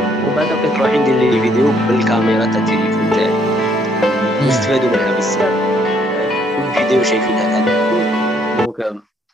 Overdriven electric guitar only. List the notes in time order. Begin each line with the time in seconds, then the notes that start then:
Already playing: A3 D4 F#4 B4
0.39 A3 D4
0.43 F#4 B4
1.29 A2 E3 G3
1.35 C4 E4 A4
3.11 G3 C4
3.16 E4 A4
4.02 G3 C4 E4
4.08 A4
4.93 G3 A3 D4 F#4
4.97 B4
5.38 F#4 B4
5.44 D4
6.75 A3 D4
6.79 F#4 B4
7.67 A3 D4 F#4
7.72 B4
8.58 A2 E3 G3 C4 E4
8.62 A4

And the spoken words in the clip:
ومن بعد لقيت روحي ندير لي فيديو بالكاميرا تاع التليفون تاعي. واستفادوا منها بزاف. آه، كل فيديو شايفينها 1000 2000 donc